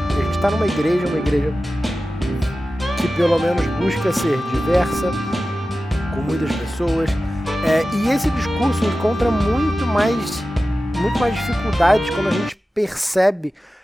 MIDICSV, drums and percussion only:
0, 0, Header, 1, 2, 480
1, 0, Start_track
1, 0, Tempo, 581959
1, 73, Time_signature, 4, 2, 24, 8
1, 10304, End_track
2, 0, Start_track
2, 0, Title_t, "Drums"
2, 79, Note_on_c, 9, 42, 80
2, 82, Note_on_c, 9, 36, 104
2, 162, Note_off_c, 9, 42, 0
2, 165, Note_off_c, 9, 36, 0
2, 399, Note_on_c, 9, 42, 56
2, 482, Note_off_c, 9, 42, 0
2, 560, Note_on_c, 9, 42, 82
2, 564, Note_on_c, 9, 38, 99
2, 643, Note_off_c, 9, 42, 0
2, 647, Note_off_c, 9, 38, 0
2, 874, Note_on_c, 9, 42, 58
2, 956, Note_off_c, 9, 42, 0
2, 1039, Note_on_c, 9, 42, 78
2, 1040, Note_on_c, 9, 36, 97
2, 1121, Note_off_c, 9, 42, 0
2, 1122, Note_off_c, 9, 36, 0
2, 1351, Note_on_c, 9, 42, 61
2, 1433, Note_off_c, 9, 42, 0
2, 1514, Note_on_c, 9, 42, 85
2, 1518, Note_on_c, 9, 38, 100
2, 1596, Note_off_c, 9, 42, 0
2, 1600, Note_off_c, 9, 38, 0
2, 1827, Note_on_c, 9, 42, 64
2, 1829, Note_on_c, 9, 36, 76
2, 1909, Note_off_c, 9, 42, 0
2, 1911, Note_off_c, 9, 36, 0
2, 1996, Note_on_c, 9, 36, 108
2, 1997, Note_on_c, 9, 42, 84
2, 2078, Note_off_c, 9, 36, 0
2, 2079, Note_off_c, 9, 42, 0
2, 2307, Note_on_c, 9, 42, 63
2, 2389, Note_off_c, 9, 42, 0
2, 2466, Note_on_c, 9, 42, 80
2, 2470, Note_on_c, 9, 38, 106
2, 2548, Note_off_c, 9, 42, 0
2, 2553, Note_off_c, 9, 38, 0
2, 2783, Note_on_c, 9, 42, 61
2, 2787, Note_on_c, 9, 38, 31
2, 2865, Note_off_c, 9, 42, 0
2, 2869, Note_off_c, 9, 38, 0
2, 2949, Note_on_c, 9, 42, 77
2, 2952, Note_on_c, 9, 36, 99
2, 3031, Note_off_c, 9, 42, 0
2, 3035, Note_off_c, 9, 36, 0
2, 3265, Note_on_c, 9, 42, 58
2, 3348, Note_off_c, 9, 42, 0
2, 3431, Note_on_c, 9, 42, 78
2, 3435, Note_on_c, 9, 38, 102
2, 3514, Note_off_c, 9, 42, 0
2, 3518, Note_off_c, 9, 38, 0
2, 3746, Note_on_c, 9, 36, 75
2, 3747, Note_on_c, 9, 42, 59
2, 3829, Note_off_c, 9, 36, 0
2, 3829, Note_off_c, 9, 42, 0
2, 3911, Note_on_c, 9, 42, 72
2, 3914, Note_on_c, 9, 36, 111
2, 3994, Note_off_c, 9, 42, 0
2, 3996, Note_off_c, 9, 36, 0
2, 4226, Note_on_c, 9, 42, 58
2, 4309, Note_off_c, 9, 42, 0
2, 4392, Note_on_c, 9, 42, 72
2, 4396, Note_on_c, 9, 38, 106
2, 4474, Note_off_c, 9, 42, 0
2, 4478, Note_off_c, 9, 38, 0
2, 4706, Note_on_c, 9, 42, 61
2, 4789, Note_off_c, 9, 42, 0
2, 4873, Note_on_c, 9, 42, 80
2, 4876, Note_on_c, 9, 36, 101
2, 4956, Note_off_c, 9, 42, 0
2, 4959, Note_off_c, 9, 36, 0
2, 5188, Note_on_c, 9, 42, 60
2, 5270, Note_off_c, 9, 42, 0
2, 5357, Note_on_c, 9, 42, 87
2, 5361, Note_on_c, 9, 38, 108
2, 5440, Note_off_c, 9, 42, 0
2, 5444, Note_off_c, 9, 38, 0
2, 5672, Note_on_c, 9, 36, 74
2, 5673, Note_on_c, 9, 42, 63
2, 5754, Note_off_c, 9, 36, 0
2, 5756, Note_off_c, 9, 42, 0
2, 5839, Note_on_c, 9, 36, 110
2, 5839, Note_on_c, 9, 42, 86
2, 5922, Note_off_c, 9, 36, 0
2, 5922, Note_off_c, 9, 42, 0
2, 6152, Note_on_c, 9, 42, 64
2, 6235, Note_off_c, 9, 42, 0
2, 6319, Note_on_c, 9, 42, 83
2, 6323, Note_on_c, 9, 38, 106
2, 6402, Note_off_c, 9, 42, 0
2, 6406, Note_off_c, 9, 38, 0
2, 6631, Note_on_c, 9, 42, 60
2, 6713, Note_off_c, 9, 42, 0
2, 6796, Note_on_c, 9, 42, 82
2, 6797, Note_on_c, 9, 36, 108
2, 6878, Note_off_c, 9, 42, 0
2, 6880, Note_off_c, 9, 36, 0
2, 7108, Note_on_c, 9, 42, 60
2, 7191, Note_off_c, 9, 42, 0
2, 7271, Note_on_c, 9, 42, 82
2, 7275, Note_on_c, 9, 38, 105
2, 7354, Note_off_c, 9, 42, 0
2, 7358, Note_off_c, 9, 38, 0
2, 7586, Note_on_c, 9, 42, 58
2, 7588, Note_on_c, 9, 36, 77
2, 7668, Note_off_c, 9, 42, 0
2, 7670, Note_off_c, 9, 36, 0
2, 7756, Note_on_c, 9, 36, 105
2, 7757, Note_on_c, 9, 42, 80
2, 7839, Note_off_c, 9, 36, 0
2, 7840, Note_off_c, 9, 42, 0
2, 8068, Note_on_c, 9, 42, 60
2, 8150, Note_off_c, 9, 42, 0
2, 8233, Note_on_c, 9, 42, 76
2, 8237, Note_on_c, 9, 38, 106
2, 8315, Note_off_c, 9, 42, 0
2, 8319, Note_off_c, 9, 38, 0
2, 8545, Note_on_c, 9, 42, 59
2, 8628, Note_off_c, 9, 42, 0
2, 8711, Note_on_c, 9, 42, 72
2, 8713, Note_on_c, 9, 36, 107
2, 8793, Note_off_c, 9, 42, 0
2, 8796, Note_off_c, 9, 36, 0
2, 9022, Note_on_c, 9, 42, 60
2, 9105, Note_off_c, 9, 42, 0
2, 9193, Note_on_c, 9, 42, 78
2, 9197, Note_on_c, 9, 38, 110
2, 9275, Note_off_c, 9, 42, 0
2, 9279, Note_off_c, 9, 38, 0
2, 9506, Note_on_c, 9, 36, 75
2, 9507, Note_on_c, 9, 42, 60
2, 9589, Note_off_c, 9, 36, 0
2, 9589, Note_off_c, 9, 42, 0
2, 9673, Note_on_c, 9, 42, 83
2, 9674, Note_on_c, 9, 36, 105
2, 9756, Note_off_c, 9, 42, 0
2, 9757, Note_off_c, 9, 36, 0
2, 9985, Note_on_c, 9, 42, 63
2, 10068, Note_off_c, 9, 42, 0
2, 10152, Note_on_c, 9, 42, 84
2, 10156, Note_on_c, 9, 38, 113
2, 10235, Note_off_c, 9, 42, 0
2, 10239, Note_off_c, 9, 38, 0
2, 10304, End_track
0, 0, End_of_file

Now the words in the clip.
E a gente está numa igreja, uma igreja que pelo menos busca ser diversa, com muitas pessoas. É, e esse discurso encontra muito mais muito mais dificuldades quando a gente percebe